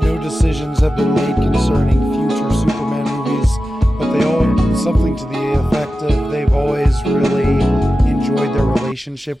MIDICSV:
0, 0, Header, 1, 7, 480
1, 0, Start_track
1, 0, Tempo, 759494
1, 1213, Time_signature, 4, 2, 24, 8
1, 5637, End_track
2, 0, Start_track
2, 0, Title_t, "Ambient pad"
2, 0, Program_c, 0, 92
2, 11, Note_on_c, 0, 80, 81
2, 12, Note_on_c, 0, 57, 86
2, 13, Note_on_c, 0, 78, 79
2, 13, Note_on_c, 0, 88, 95
2, 1201, Note_off_c, 0, 78, 0
2, 1201, Note_off_c, 0, 88, 0
2, 1214, Note_on_c, 0, 83, 78
2, 1214, Note_on_c, 0, 85, 90
2, 2151, Note_off_c, 0, 80, 0
2, 2164, Note_off_c, 0, 85, 0
2, 2175, Note_on_c, 0, 75, 82
2, 2175, Note_on_c, 0, 85, 93
2, 3107, Note_off_c, 0, 57, 0
2, 3115, Note_off_c, 0, 83, 0
2, 3125, Note_off_c, 0, 75, 0
2, 3125, Note_off_c, 0, 85, 0
2, 3134, Note_on_c, 0, 78, 77
2, 3134, Note_on_c, 0, 87, 88
2, 3136, Note_on_c, 0, 68, 80
2, 3847, Note_off_c, 0, 87, 0
2, 3848, Note_off_c, 0, 68, 0
2, 3849, Note_on_c, 0, 88, 98
2, 3850, Note_on_c, 0, 57, 86
2, 3850, Note_on_c, 0, 80, 80
2, 5035, Note_off_c, 0, 78, 0
2, 5039, Note_off_c, 0, 88, 0
2, 5054, Note_on_c, 0, 85, 92
2, 5055, Note_on_c, 0, 83, 75
2, 5637, Note_off_c, 0, 57, 0
2, 5637, Note_off_c, 0, 80, 0
2, 5637, Note_off_c, 0, 83, 0
2, 5637, Note_off_c, 0, 85, 0
2, 5637, End_track
3, 0, Start_track
3, 0, Title_t, "Clean electric guitar"
3, 0, Program_c, 1, 27
3, 10, Note_on_c, 1, 57, 84
3, 16, Note_on_c, 1, 64, 73
3, 18, Note_on_c, 1, 68, 97
3, 403, Note_off_c, 1, 57, 0
3, 404, Note_off_c, 1, 64, 0
3, 407, Note_off_c, 1, 68, 0
3, 617, Note_on_c, 1, 57, 78
3, 622, Note_on_c, 1, 64, 59
3, 625, Note_on_c, 1, 66, 85
3, 731, Note_off_c, 1, 57, 0
3, 733, Note_off_c, 1, 64, 0
3, 735, Note_off_c, 1, 66, 0
3, 972, Note_on_c, 1, 57, 88
3, 974, Note_on_c, 1, 64, 81
3, 979, Note_on_c, 1, 71, 101
3, 1102, Note_off_c, 1, 57, 0
3, 1103, Note_off_c, 1, 64, 0
3, 1105, Note_off_c, 1, 71, 0
3, 1450, Note_on_c, 1, 59, 84
3, 1455, Note_on_c, 1, 61, 80
3, 1458, Note_on_c, 1, 68, 93
3, 1581, Note_off_c, 1, 59, 0
3, 1583, Note_off_c, 1, 61, 0
3, 1585, Note_off_c, 1, 68, 0
3, 2058, Note_on_c, 1, 59, 81
3, 2062, Note_on_c, 1, 61, 75
3, 2067, Note_on_c, 1, 66, 80
3, 2171, Note_off_c, 1, 59, 0
3, 2174, Note_off_c, 1, 61, 0
3, 2175, Note_off_c, 1, 66, 0
3, 2539, Note_on_c, 1, 61, 74
3, 2543, Note_on_c, 1, 63, 70
3, 2547, Note_on_c, 1, 68, 83
3, 2652, Note_off_c, 1, 61, 0
3, 2654, Note_off_c, 1, 63, 0
3, 2656, Note_off_c, 1, 68, 0
3, 2893, Note_on_c, 1, 61, 88
3, 2895, Note_on_c, 1, 63, 84
3, 2899, Note_on_c, 1, 66, 99
3, 3022, Note_off_c, 1, 61, 0
3, 3023, Note_off_c, 1, 63, 0
3, 3025, Note_off_c, 1, 66, 0
3, 3372, Note_on_c, 1, 63, 83
3, 3375, Note_on_c, 1, 66, 78
3, 3378, Note_on_c, 1, 68, 93
3, 3501, Note_off_c, 1, 63, 0
3, 3503, Note_off_c, 1, 66, 0
3, 3505, Note_off_c, 1, 68, 0
3, 3848, Note_on_c, 1, 57, 87
3, 3852, Note_on_c, 1, 64, 85
3, 3856, Note_on_c, 1, 68, 100
3, 4242, Note_off_c, 1, 57, 0
3, 4244, Note_off_c, 1, 64, 0
3, 4246, Note_off_c, 1, 68, 0
3, 4457, Note_on_c, 1, 57, 79
3, 4461, Note_on_c, 1, 64, 72
3, 4464, Note_on_c, 1, 68, 85
3, 4571, Note_off_c, 1, 57, 0
3, 4573, Note_off_c, 1, 64, 0
3, 4574, Note_off_c, 1, 68, 0
3, 4807, Note_on_c, 1, 57, 89
3, 4811, Note_on_c, 1, 64, 82
3, 4814, Note_on_c, 1, 68, 100
3, 4939, Note_off_c, 1, 57, 0
3, 4941, Note_off_c, 1, 64, 0
3, 4942, Note_off_c, 1, 68, 0
3, 5287, Note_on_c, 1, 59, 83
3, 5291, Note_on_c, 1, 61, 79
3, 5295, Note_on_c, 1, 68, 94
3, 5419, Note_off_c, 1, 59, 0
3, 5421, Note_off_c, 1, 61, 0
3, 5423, Note_off_c, 1, 68, 0
3, 5637, End_track
4, 0, Start_track
4, 0, Title_t, "FM electric piano"
4, 0, Program_c, 2, 5
4, 618, Note_on_c, 2, 54, 95
4, 620, Note_on_c, 2, 57, 89
4, 624, Note_on_c, 2, 61, 87
4, 625, Note_on_c, 2, 64, 88
4, 628, Note_on_c, 2, 68, 109
4, 829, Note_off_c, 2, 54, 0
4, 830, Note_off_c, 2, 57, 0
4, 832, Note_off_c, 2, 61, 0
4, 833, Note_off_c, 2, 64, 0
4, 834, Note_off_c, 2, 68, 0
4, 860, Note_on_c, 2, 54, 91
4, 863, Note_on_c, 2, 57, 80
4, 863, Note_on_c, 2, 61, 82
4, 867, Note_on_c, 2, 64, 82
4, 869, Note_on_c, 2, 68, 97
4, 1186, Note_off_c, 2, 54, 0
4, 1187, Note_off_c, 2, 57, 0
4, 1187, Note_off_c, 2, 61, 0
4, 1189, Note_off_c, 2, 64, 0
4, 1190, Note_off_c, 2, 68, 0
4, 1208, Note_on_c, 2, 57, 87
4, 1214, Note_on_c, 2, 59, 76
4, 1218, Note_on_c, 2, 61, 74
4, 1222, Note_on_c, 2, 64, 77
4, 1226, Note_on_c, 2, 68, 93
4, 2157, Note_off_c, 2, 57, 0
4, 2160, Note_off_c, 2, 59, 0
4, 2162, Note_off_c, 2, 61, 0
4, 2164, Note_off_c, 2, 64, 0
4, 2167, Note_off_c, 2, 68, 0
4, 2535, Note_on_c, 2, 54, 92
4, 2536, Note_on_c, 2, 59, 84
4, 2540, Note_on_c, 2, 61, 82
4, 2541, Note_on_c, 2, 63, 80
4, 2544, Note_on_c, 2, 73, 99
4, 2747, Note_off_c, 2, 54, 0
4, 2748, Note_off_c, 2, 59, 0
4, 2750, Note_off_c, 2, 61, 0
4, 2751, Note_off_c, 2, 63, 0
4, 2752, Note_off_c, 2, 73, 0
4, 2778, Note_on_c, 2, 54, 86
4, 2781, Note_on_c, 2, 59, 83
4, 2784, Note_on_c, 2, 61, 83
4, 2787, Note_on_c, 2, 63, 82
4, 2789, Note_on_c, 2, 57, 99
4, 3105, Note_off_c, 2, 54, 0
4, 3106, Note_off_c, 2, 59, 0
4, 3108, Note_off_c, 2, 61, 0
4, 3109, Note_off_c, 2, 63, 0
4, 3110, Note_off_c, 2, 57, 0
4, 3125, Note_on_c, 2, 54, 95
4, 3128, Note_on_c, 2, 59, 88
4, 3130, Note_on_c, 2, 63, 88
4, 3134, Note_on_c, 2, 64, 92
4, 3135, Note_on_c, 2, 68, 106
4, 3225, Note_off_c, 2, 54, 0
4, 3226, Note_off_c, 2, 59, 0
4, 3227, Note_off_c, 2, 63, 0
4, 3229, Note_off_c, 2, 64, 0
4, 3230, Note_off_c, 2, 68, 0
4, 4453, Note_on_c, 2, 54, 98
4, 4455, Note_on_c, 2, 57, 87
4, 4456, Note_on_c, 2, 61, 86
4, 4460, Note_on_c, 2, 64, 86
4, 4462, Note_on_c, 2, 68, 106
4, 4667, Note_off_c, 2, 54, 0
4, 4668, Note_off_c, 2, 57, 0
4, 4668, Note_off_c, 2, 61, 0
4, 4670, Note_off_c, 2, 64, 0
4, 4671, Note_off_c, 2, 68, 0
4, 4693, Note_on_c, 2, 54, 88
4, 4696, Note_on_c, 2, 57, 82
4, 4700, Note_on_c, 2, 61, 82
4, 4700, Note_on_c, 2, 64, 79
4, 4703, Note_on_c, 2, 68, 102
4, 5022, Note_off_c, 2, 54, 0
4, 5023, Note_off_c, 2, 57, 0
4, 5026, Note_off_c, 2, 61, 0
4, 5026, Note_off_c, 2, 64, 0
4, 5027, Note_off_c, 2, 68, 0
4, 5043, Note_on_c, 2, 57, 81
4, 5048, Note_on_c, 2, 59, 77
4, 5052, Note_on_c, 2, 61, 75
4, 5057, Note_on_c, 2, 64, 77
4, 5063, Note_on_c, 2, 68, 90
4, 5637, Note_off_c, 2, 57, 0
4, 5637, Note_off_c, 2, 59, 0
4, 5637, Note_off_c, 2, 61, 0
4, 5637, Note_off_c, 2, 64, 0
4, 5637, Note_off_c, 2, 68, 0
4, 5637, End_track
5, 0, Start_track
5, 0, Title_t, "Fingered electric bass"
5, 0, Program_c, 3, 33
5, 864, Note_on_c, 3, 30, 85
5, 941, Note_off_c, 3, 30, 0
5, 972, Note_on_c, 3, 35, 93
5, 1063, Note_off_c, 3, 35, 0
5, 1103, Note_on_c, 3, 30, 100
5, 1180, Note_off_c, 3, 30, 0
5, 1583, Note_on_c, 3, 33, 98
5, 1660, Note_off_c, 3, 33, 0
5, 2781, Note_on_c, 3, 35, 102
5, 2859, Note_off_c, 3, 35, 0
5, 2894, Note_on_c, 3, 33, 87
5, 2984, Note_off_c, 3, 33, 0
5, 3501, Note_on_c, 3, 28, 98
5, 3579, Note_off_c, 3, 28, 0
5, 4701, Note_on_c, 3, 30, 86
5, 4779, Note_off_c, 3, 30, 0
5, 4812, Note_on_c, 3, 35, 95
5, 4903, Note_off_c, 3, 35, 0
5, 4940, Note_on_c, 3, 30, 96
5, 5019, Note_off_c, 3, 30, 0
5, 5421, Note_on_c, 3, 33, 97
5, 5499, Note_off_c, 3, 33, 0
5, 5637, End_track
6, 0, Start_track
6, 0, Title_t, "Muted clean electric guitar strokes"
6, 490, Note_on_c, 9, 29, 84
6, 553, Note_off_c, 9, 29, 0
6, 1929, Note_on_c, 9, 29, 84
6, 1993, Note_off_c, 9, 29, 0
6, 2408, Note_on_c, 9, 29, 86
6, 2471, Note_off_c, 9, 29, 0
6, 4328, Note_on_c, 9, 29, 85
6, 4391, Note_off_c, 9, 29, 0
6, 5637, End_track
7, 0, Start_track
7, 0, Title_t, "Drums"
7, 11, Note_on_c, 9, 42, 96
7, 13, Note_on_c, 9, 36, 56
7, 74, Note_off_c, 9, 42, 0
7, 76, Note_off_c, 9, 36, 0
7, 146, Note_on_c, 9, 42, 65
7, 209, Note_off_c, 9, 42, 0
7, 254, Note_on_c, 9, 42, 60
7, 256, Note_on_c, 9, 36, 127
7, 317, Note_off_c, 9, 42, 0
7, 320, Note_off_c, 9, 36, 0
7, 384, Note_on_c, 9, 42, 43
7, 447, Note_off_c, 9, 42, 0
7, 492, Note_on_c, 9, 42, 106
7, 496, Note_on_c, 9, 36, 113
7, 556, Note_off_c, 9, 42, 0
7, 559, Note_off_c, 9, 36, 0
7, 621, Note_on_c, 9, 42, 65
7, 684, Note_off_c, 9, 42, 0
7, 733, Note_on_c, 9, 42, 62
7, 734, Note_on_c, 9, 38, 125
7, 796, Note_off_c, 9, 42, 0
7, 797, Note_off_c, 9, 38, 0
7, 862, Note_on_c, 9, 42, 42
7, 925, Note_off_c, 9, 42, 0
7, 973, Note_on_c, 9, 42, 97
7, 1036, Note_off_c, 9, 42, 0
7, 1104, Note_on_c, 9, 42, 67
7, 1167, Note_off_c, 9, 42, 0
7, 1209, Note_on_c, 9, 42, 69
7, 1212, Note_on_c, 9, 36, 118
7, 1272, Note_off_c, 9, 42, 0
7, 1275, Note_off_c, 9, 36, 0
7, 1345, Note_on_c, 9, 42, 46
7, 1408, Note_off_c, 9, 42, 0
7, 1454, Note_on_c, 9, 42, 104
7, 1517, Note_off_c, 9, 42, 0
7, 1579, Note_on_c, 9, 42, 69
7, 1642, Note_off_c, 9, 42, 0
7, 1692, Note_on_c, 9, 38, 117
7, 1696, Note_on_c, 9, 42, 66
7, 1756, Note_off_c, 9, 38, 0
7, 1759, Note_off_c, 9, 42, 0
7, 1818, Note_on_c, 9, 42, 44
7, 1881, Note_off_c, 9, 42, 0
7, 1931, Note_on_c, 9, 38, 37
7, 1932, Note_on_c, 9, 42, 101
7, 1994, Note_off_c, 9, 38, 0
7, 1996, Note_off_c, 9, 42, 0
7, 2064, Note_on_c, 9, 42, 62
7, 2127, Note_off_c, 9, 42, 0
7, 2171, Note_on_c, 9, 42, 67
7, 2175, Note_on_c, 9, 36, 125
7, 2234, Note_off_c, 9, 42, 0
7, 2238, Note_off_c, 9, 36, 0
7, 2300, Note_on_c, 9, 42, 43
7, 2363, Note_off_c, 9, 42, 0
7, 2412, Note_on_c, 9, 42, 95
7, 2417, Note_on_c, 9, 36, 107
7, 2475, Note_off_c, 9, 42, 0
7, 2480, Note_off_c, 9, 36, 0
7, 2543, Note_on_c, 9, 42, 65
7, 2606, Note_off_c, 9, 42, 0
7, 2650, Note_on_c, 9, 42, 68
7, 2653, Note_on_c, 9, 38, 116
7, 2714, Note_off_c, 9, 42, 0
7, 2716, Note_off_c, 9, 38, 0
7, 2785, Note_on_c, 9, 42, 40
7, 2848, Note_off_c, 9, 42, 0
7, 2892, Note_on_c, 9, 42, 88
7, 2895, Note_on_c, 9, 36, 60
7, 2955, Note_off_c, 9, 42, 0
7, 2958, Note_off_c, 9, 36, 0
7, 3022, Note_on_c, 9, 42, 65
7, 3085, Note_off_c, 9, 42, 0
7, 3128, Note_on_c, 9, 36, 112
7, 3137, Note_on_c, 9, 42, 66
7, 3192, Note_off_c, 9, 36, 0
7, 3201, Note_off_c, 9, 42, 0
7, 3265, Note_on_c, 9, 42, 41
7, 3328, Note_off_c, 9, 42, 0
7, 3373, Note_on_c, 9, 42, 94
7, 3436, Note_off_c, 9, 42, 0
7, 3502, Note_on_c, 9, 42, 59
7, 3565, Note_off_c, 9, 42, 0
7, 3614, Note_on_c, 9, 42, 67
7, 3616, Note_on_c, 9, 38, 126
7, 3678, Note_off_c, 9, 42, 0
7, 3679, Note_off_c, 9, 38, 0
7, 3746, Note_on_c, 9, 42, 42
7, 3809, Note_off_c, 9, 42, 0
7, 3851, Note_on_c, 9, 36, 62
7, 3858, Note_on_c, 9, 42, 94
7, 3914, Note_off_c, 9, 36, 0
7, 3922, Note_off_c, 9, 42, 0
7, 3980, Note_on_c, 9, 42, 58
7, 4044, Note_off_c, 9, 42, 0
7, 4092, Note_on_c, 9, 36, 123
7, 4095, Note_on_c, 9, 42, 58
7, 4156, Note_off_c, 9, 36, 0
7, 4158, Note_off_c, 9, 42, 0
7, 4219, Note_on_c, 9, 42, 47
7, 4283, Note_off_c, 9, 42, 0
7, 4332, Note_on_c, 9, 36, 115
7, 4332, Note_on_c, 9, 42, 90
7, 4395, Note_off_c, 9, 36, 0
7, 4395, Note_off_c, 9, 42, 0
7, 4466, Note_on_c, 9, 42, 69
7, 4530, Note_off_c, 9, 42, 0
7, 4572, Note_on_c, 9, 38, 109
7, 4572, Note_on_c, 9, 42, 67
7, 4635, Note_off_c, 9, 38, 0
7, 4635, Note_off_c, 9, 42, 0
7, 4702, Note_on_c, 9, 42, 44
7, 4766, Note_off_c, 9, 42, 0
7, 4806, Note_on_c, 9, 42, 103
7, 4869, Note_off_c, 9, 42, 0
7, 4940, Note_on_c, 9, 42, 66
7, 5003, Note_off_c, 9, 42, 0
7, 5051, Note_on_c, 9, 42, 67
7, 5056, Note_on_c, 9, 36, 107
7, 5115, Note_off_c, 9, 42, 0
7, 5119, Note_off_c, 9, 36, 0
7, 5183, Note_on_c, 9, 42, 45
7, 5246, Note_off_c, 9, 42, 0
7, 5291, Note_on_c, 9, 42, 96
7, 5354, Note_off_c, 9, 42, 0
7, 5422, Note_on_c, 9, 42, 61
7, 5485, Note_off_c, 9, 42, 0
7, 5532, Note_on_c, 9, 38, 115
7, 5534, Note_on_c, 9, 42, 59
7, 5595, Note_off_c, 9, 38, 0
7, 5597, Note_off_c, 9, 42, 0
7, 5637, End_track
0, 0, End_of_file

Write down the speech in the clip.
no decisions have been made concerning future Superman movies, but they all something to the effect of they've always really enjoyed their relationship